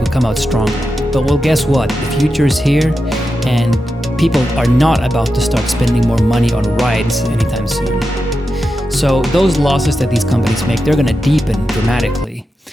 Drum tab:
HH |xxxxxxxxxxxxxxxx|xxxxxxxxxxxxxxxx|xxxxxxxxxxxxxxxx|xxxxxxxxxxxxxxxx|
SD |----o----o--o---|----o-------o---|----o----o--o---|----o-------o---|
BD |o-------o-------|o-------o-------|o-------o-------|o-------o-------|

HH |xxxxxxxxxxxxxxxx|
SD |----o----o--o---|
BD |o-------o-------|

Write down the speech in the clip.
We'll come out stronger. But well, guess what? The future is here, and people are not about to start spending more money on rides anytime soon. So those losses that these companies make, they're going to deepen dramatically,